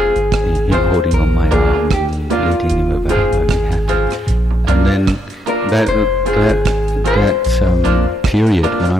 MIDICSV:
0, 0, Header, 1, 7, 480
1, 0, Start_track
1, 0, Tempo, 792602
1, 1633, Time_signature, 4, 2, 24, 8
1, 5405, End_track
2, 0, Start_track
2, 0, Title_t, "Grand piano"
2, 0, Program_c, 0, 0
2, 0, Note_on_c, 0, 65, 84
2, 0, Note_on_c, 0, 68, 76
2, 0, Note_on_c, 0, 72, 88
2, 96, Note_off_c, 0, 65, 0
2, 98, Note_off_c, 0, 68, 0
2, 100, Note_off_c, 0, 72, 0
2, 430, Note_on_c, 0, 65, 84
2, 434, Note_on_c, 0, 68, 69
2, 439, Note_on_c, 0, 72, 89
2, 575, Note_off_c, 0, 65, 0
2, 577, Note_off_c, 0, 68, 0
2, 579, Note_off_c, 0, 72, 0
2, 913, Note_on_c, 0, 65, 89
2, 916, Note_on_c, 0, 70, 78
2, 920, Note_on_c, 0, 74, 99
2, 1043, Note_off_c, 0, 70, 0
2, 1043, Note_off_c, 0, 74, 0
2, 1052, Note_on_c, 0, 70, 23
2, 1052, Note_on_c, 0, 74, 25
2, 1056, Note_off_c, 0, 65, 0
2, 1092, Note_off_c, 0, 70, 0
2, 1092, Note_off_c, 0, 74, 0
2, 1394, Note_on_c, 0, 65, 81
2, 1398, Note_on_c, 0, 70, 80
2, 1401, Note_on_c, 0, 74, 94
2, 1536, Note_off_c, 0, 65, 0
2, 1538, Note_off_c, 0, 70, 0
2, 1540, Note_off_c, 0, 74, 0
2, 1874, Note_on_c, 0, 65, 81
2, 1878, Note_on_c, 0, 68, 75
2, 1881, Note_on_c, 0, 72, 85
2, 2016, Note_off_c, 0, 65, 0
2, 2018, Note_off_c, 0, 68, 0
2, 2020, Note_off_c, 0, 72, 0
2, 2355, Note_on_c, 0, 65, 80
2, 2358, Note_on_c, 0, 68, 73
2, 2362, Note_on_c, 0, 72, 89
2, 2497, Note_off_c, 0, 65, 0
2, 2498, Note_off_c, 0, 68, 0
2, 2500, Note_off_c, 0, 72, 0
2, 2835, Note_on_c, 0, 65, 93
2, 2839, Note_on_c, 0, 70, 76
2, 2842, Note_on_c, 0, 74, 97
2, 2962, Note_off_c, 0, 74, 0
2, 2963, Note_off_c, 0, 70, 0
2, 2971, Note_on_c, 0, 74, 27
2, 2972, Note_on_c, 0, 70, 23
2, 2977, Note_off_c, 0, 65, 0
2, 3011, Note_off_c, 0, 74, 0
2, 3012, Note_off_c, 0, 70, 0
2, 3312, Note_on_c, 0, 65, 91
2, 3315, Note_on_c, 0, 70, 79
2, 3319, Note_on_c, 0, 74, 92
2, 3455, Note_off_c, 0, 65, 0
2, 3456, Note_off_c, 0, 70, 0
2, 3459, Note_off_c, 0, 74, 0
2, 3791, Note_on_c, 0, 65, 80
2, 3795, Note_on_c, 0, 68, 75
2, 3798, Note_on_c, 0, 72, 90
2, 3935, Note_off_c, 0, 65, 0
2, 3936, Note_off_c, 0, 68, 0
2, 3938, Note_off_c, 0, 72, 0
2, 4271, Note_on_c, 0, 65, 80
2, 4275, Note_on_c, 0, 68, 74
2, 4279, Note_on_c, 0, 72, 96
2, 4414, Note_off_c, 0, 65, 0
2, 4416, Note_off_c, 0, 68, 0
2, 4418, Note_off_c, 0, 72, 0
2, 4750, Note_on_c, 0, 65, 90
2, 4753, Note_on_c, 0, 70, 80
2, 4757, Note_on_c, 0, 74, 96
2, 4879, Note_off_c, 0, 70, 0
2, 4880, Note_off_c, 0, 74, 0
2, 4888, Note_on_c, 0, 70, 22
2, 4889, Note_on_c, 0, 74, 24
2, 4894, Note_off_c, 0, 65, 0
2, 4929, Note_off_c, 0, 70, 0
2, 4929, Note_off_c, 0, 74, 0
2, 5229, Note_on_c, 0, 65, 87
2, 5232, Note_on_c, 0, 70, 76
2, 5236, Note_on_c, 0, 74, 93
2, 5373, Note_off_c, 0, 65, 0
2, 5374, Note_off_c, 0, 70, 0
2, 5377, Note_off_c, 0, 74, 0
2, 5405, End_track
3, 0, Start_track
3, 0, Title_t, "Clean electric guitar"
3, 0, Program_c, 1, 27
3, 0, Note_on_c, 1, 68, 87
3, 448, Note_off_c, 1, 68, 0
3, 451, Note_on_c, 1, 72, 88
3, 688, Note_off_c, 1, 72, 0
3, 691, Note_on_c, 1, 70, 90
3, 927, Note_off_c, 1, 70, 0
3, 929, Note_on_c, 1, 68, 78
3, 1168, Note_off_c, 1, 68, 0
3, 1174, Note_on_c, 1, 67, 85
3, 1236, Note_off_c, 1, 67, 0
3, 1411, Note_on_c, 1, 65, 79
3, 1889, Note_on_c, 1, 68, 76
3, 1896, Note_off_c, 1, 65, 0
3, 2816, Note_off_c, 1, 68, 0
3, 3327, Note_on_c, 1, 70, 90
3, 3562, Note_off_c, 1, 70, 0
3, 3564, Note_on_c, 1, 72, 108
3, 3802, Note_off_c, 1, 72, 0
3, 3804, Note_on_c, 1, 68, 89
3, 4283, Note_off_c, 1, 68, 0
3, 4285, Note_on_c, 1, 72, 101
3, 5405, Note_off_c, 1, 72, 0
3, 5405, End_track
4, 0, Start_track
4, 0, Title_t, "Clean electric guitar"
4, 0, Program_c, 2, 27
4, 0, Note_on_c, 2, 56, 72
4, 0, Note_on_c, 2, 60, 74
4, 0, Note_on_c, 2, 65, 88
4, 75, Note_off_c, 2, 56, 0
4, 76, Note_off_c, 2, 60, 0
4, 78, Note_off_c, 2, 65, 0
4, 434, Note_on_c, 2, 56, 77
4, 437, Note_on_c, 2, 60, 75
4, 441, Note_on_c, 2, 65, 82
4, 555, Note_off_c, 2, 56, 0
4, 557, Note_off_c, 2, 60, 0
4, 559, Note_off_c, 2, 65, 0
4, 914, Note_on_c, 2, 58, 77
4, 916, Note_on_c, 2, 62, 83
4, 920, Note_on_c, 2, 65, 90
4, 1035, Note_off_c, 2, 58, 0
4, 1036, Note_off_c, 2, 62, 0
4, 1038, Note_off_c, 2, 65, 0
4, 1049, Note_on_c, 2, 65, 59
4, 1053, Note_on_c, 2, 62, 57
4, 1056, Note_on_c, 2, 58, 47
4, 1123, Note_off_c, 2, 65, 0
4, 1125, Note_off_c, 2, 62, 0
4, 1126, Note_off_c, 2, 58, 0
4, 1393, Note_on_c, 2, 58, 79
4, 1397, Note_on_c, 2, 62, 80
4, 1399, Note_on_c, 2, 65, 84
4, 1515, Note_off_c, 2, 58, 0
4, 1516, Note_off_c, 2, 62, 0
4, 1518, Note_off_c, 2, 65, 0
4, 1872, Note_on_c, 2, 56, 77
4, 1875, Note_on_c, 2, 60, 85
4, 1878, Note_on_c, 2, 65, 92
4, 1994, Note_off_c, 2, 56, 0
4, 1995, Note_off_c, 2, 60, 0
4, 1997, Note_off_c, 2, 65, 0
4, 2351, Note_on_c, 2, 56, 74
4, 2355, Note_on_c, 2, 60, 77
4, 2357, Note_on_c, 2, 65, 84
4, 2473, Note_off_c, 2, 56, 0
4, 2476, Note_off_c, 2, 60, 0
4, 2477, Note_off_c, 2, 65, 0
4, 2829, Note_on_c, 2, 58, 78
4, 2833, Note_on_c, 2, 62, 91
4, 2835, Note_on_c, 2, 65, 92
4, 2952, Note_off_c, 2, 58, 0
4, 2954, Note_off_c, 2, 62, 0
4, 2955, Note_off_c, 2, 65, 0
4, 3307, Note_on_c, 2, 58, 75
4, 3310, Note_on_c, 2, 62, 80
4, 3314, Note_on_c, 2, 65, 85
4, 3431, Note_off_c, 2, 58, 0
4, 3432, Note_off_c, 2, 62, 0
4, 3435, Note_off_c, 2, 65, 0
4, 3788, Note_on_c, 2, 56, 82
4, 3791, Note_on_c, 2, 60, 91
4, 3794, Note_on_c, 2, 65, 91
4, 3912, Note_off_c, 2, 56, 0
4, 3913, Note_off_c, 2, 60, 0
4, 3914, Note_off_c, 2, 65, 0
4, 4266, Note_on_c, 2, 56, 77
4, 4270, Note_on_c, 2, 60, 89
4, 4273, Note_on_c, 2, 65, 91
4, 4390, Note_off_c, 2, 56, 0
4, 4392, Note_off_c, 2, 60, 0
4, 4394, Note_off_c, 2, 65, 0
4, 4747, Note_on_c, 2, 58, 77
4, 4750, Note_on_c, 2, 62, 79
4, 4753, Note_on_c, 2, 65, 92
4, 4871, Note_off_c, 2, 58, 0
4, 4872, Note_off_c, 2, 62, 0
4, 4874, Note_off_c, 2, 65, 0
4, 5228, Note_on_c, 2, 58, 73
4, 5230, Note_on_c, 2, 62, 83
4, 5233, Note_on_c, 2, 65, 83
4, 5351, Note_off_c, 2, 58, 0
4, 5352, Note_off_c, 2, 62, 0
4, 5353, Note_off_c, 2, 65, 0
4, 5405, End_track
5, 0, Start_track
5, 0, Title_t, "Sub bass"
5, 0, Program_c, 3, 38
5, 0, Note_on_c, 3, 29, 97
5, 65, Note_off_c, 3, 29, 0
5, 93, Note_on_c, 3, 31, 89
5, 188, Note_off_c, 3, 31, 0
5, 195, Note_on_c, 3, 32, 98
5, 544, Note_off_c, 3, 32, 0
5, 678, Note_on_c, 3, 34, 96
5, 898, Note_off_c, 3, 34, 0
5, 920, Note_on_c, 3, 34, 83
5, 1041, Note_off_c, 3, 34, 0
5, 1636, Note_on_c, 3, 29, 98
5, 1984, Note_off_c, 3, 29, 0
5, 2010, Note_on_c, 3, 31, 89
5, 2106, Note_off_c, 3, 31, 0
5, 2114, Note_on_c, 3, 32, 100
5, 2464, Note_off_c, 3, 32, 0
5, 2595, Note_on_c, 3, 34, 101
5, 2816, Note_off_c, 3, 34, 0
5, 2835, Note_on_c, 3, 36, 90
5, 2958, Note_off_c, 3, 36, 0
5, 3554, Note_on_c, 3, 29, 101
5, 3903, Note_off_c, 3, 29, 0
5, 3929, Note_on_c, 3, 31, 93
5, 4025, Note_off_c, 3, 31, 0
5, 4032, Note_on_c, 3, 32, 93
5, 4382, Note_off_c, 3, 32, 0
5, 4514, Note_on_c, 3, 34, 95
5, 4735, Note_off_c, 3, 34, 0
5, 4756, Note_on_c, 3, 34, 82
5, 4878, Note_off_c, 3, 34, 0
5, 5405, End_track
6, 0, Start_track
6, 0, Title_t, "Muted clean electric guitar strokes"
6, 2729, Note_on_c, 9, 29, 46
6, 2790, Note_off_c, 9, 29, 0
6, 4645, Note_on_c, 9, 29, 54
6, 4706, Note_off_c, 9, 29, 0
6, 5405, End_track
7, 0, Start_track
7, 0, Title_t, "Drums"
7, 95, Note_on_c, 9, 42, 55
7, 156, Note_off_c, 9, 42, 0
7, 194, Note_on_c, 9, 36, 112
7, 194, Note_on_c, 9, 42, 86
7, 204, Note_on_c, 9, 37, 107
7, 254, Note_off_c, 9, 36, 0
7, 254, Note_off_c, 9, 42, 0
7, 265, Note_off_c, 9, 37, 0
7, 333, Note_on_c, 9, 42, 50
7, 394, Note_off_c, 9, 42, 0
7, 435, Note_on_c, 9, 36, 62
7, 438, Note_on_c, 9, 42, 82
7, 495, Note_off_c, 9, 36, 0
7, 499, Note_off_c, 9, 42, 0
7, 569, Note_on_c, 9, 42, 45
7, 630, Note_off_c, 9, 42, 0
7, 673, Note_on_c, 9, 42, 85
7, 733, Note_off_c, 9, 42, 0
7, 918, Note_on_c, 9, 42, 62
7, 978, Note_off_c, 9, 42, 0
7, 1154, Note_on_c, 9, 36, 113
7, 1156, Note_on_c, 9, 42, 86
7, 1159, Note_on_c, 9, 37, 105
7, 1215, Note_off_c, 9, 36, 0
7, 1217, Note_off_c, 9, 42, 0
7, 1219, Note_off_c, 9, 37, 0
7, 1288, Note_on_c, 9, 42, 46
7, 1348, Note_off_c, 9, 42, 0
7, 1396, Note_on_c, 9, 42, 67
7, 1456, Note_off_c, 9, 42, 0
7, 1523, Note_on_c, 9, 42, 48
7, 1583, Note_off_c, 9, 42, 0
7, 1632, Note_on_c, 9, 42, 86
7, 1693, Note_off_c, 9, 42, 0
7, 1873, Note_on_c, 9, 42, 68
7, 1933, Note_off_c, 9, 42, 0
7, 2013, Note_on_c, 9, 42, 57
7, 2074, Note_off_c, 9, 42, 0
7, 2113, Note_on_c, 9, 36, 113
7, 2113, Note_on_c, 9, 42, 87
7, 2123, Note_on_c, 9, 37, 107
7, 2173, Note_off_c, 9, 36, 0
7, 2173, Note_off_c, 9, 42, 0
7, 2184, Note_off_c, 9, 37, 0
7, 2250, Note_on_c, 9, 42, 50
7, 2311, Note_off_c, 9, 42, 0
7, 2355, Note_on_c, 9, 42, 83
7, 2416, Note_off_c, 9, 42, 0
7, 2485, Note_on_c, 9, 42, 48
7, 2495, Note_on_c, 9, 37, 61
7, 2546, Note_off_c, 9, 42, 0
7, 2556, Note_off_c, 9, 37, 0
7, 2591, Note_on_c, 9, 42, 90
7, 2652, Note_off_c, 9, 42, 0
7, 2836, Note_on_c, 9, 42, 67
7, 2896, Note_off_c, 9, 42, 0
7, 3073, Note_on_c, 9, 36, 114
7, 3074, Note_on_c, 9, 42, 88
7, 3077, Note_on_c, 9, 37, 104
7, 3133, Note_off_c, 9, 36, 0
7, 3135, Note_off_c, 9, 42, 0
7, 3137, Note_off_c, 9, 37, 0
7, 3209, Note_on_c, 9, 42, 51
7, 3270, Note_off_c, 9, 42, 0
7, 3313, Note_on_c, 9, 42, 66
7, 3373, Note_off_c, 9, 42, 0
7, 3443, Note_on_c, 9, 42, 49
7, 3504, Note_off_c, 9, 42, 0
7, 3551, Note_on_c, 9, 42, 81
7, 3612, Note_off_c, 9, 42, 0
7, 3791, Note_on_c, 9, 42, 67
7, 3852, Note_off_c, 9, 42, 0
7, 3931, Note_on_c, 9, 42, 53
7, 3992, Note_off_c, 9, 42, 0
7, 4029, Note_on_c, 9, 42, 88
7, 4031, Note_on_c, 9, 36, 107
7, 4039, Note_on_c, 9, 37, 109
7, 4089, Note_off_c, 9, 42, 0
7, 4091, Note_off_c, 9, 36, 0
7, 4100, Note_off_c, 9, 37, 0
7, 4167, Note_on_c, 9, 42, 51
7, 4227, Note_off_c, 9, 42, 0
7, 4273, Note_on_c, 9, 42, 84
7, 4333, Note_off_c, 9, 42, 0
7, 4404, Note_on_c, 9, 42, 45
7, 4464, Note_off_c, 9, 42, 0
7, 4508, Note_on_c, 9, 42, 93
7, 4569, Note_off_c, 9, 42, 0
7, 4753, Note_on_c, 9, 42, 63
7, 4813, Note_off_c, 9, 42, 0
7, 4991, Note_on_c, 9, 36, 116
7, 4993, Note_on_c, 9, 42, 87
7, 4995, Note_on_c, 9, 37, 109
7, 5051, Note_off_c, 9, 36, 0
7, 5053, Note_off_c, 9, 42, 0
7, 5056, Note_off_c, 9, 37, 0
7, 5126, Note_on_c, 9, 42, 48
7, 5187, Note_off_c, 9, 42, 0
7, 5232, Note_on_c, 9, 42, 70
7, 5293, Note_off_c, 9, 42, 0
7, 5361, Note_on_c, 9, 42, 52
7, 5405, Note_off_c, 9, 42, 0
7, 5405, End_track
0, 0, End_of_file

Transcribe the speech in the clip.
you know, him holding on my arm and me leading him about, I'd be happy. And then that that that um, period when I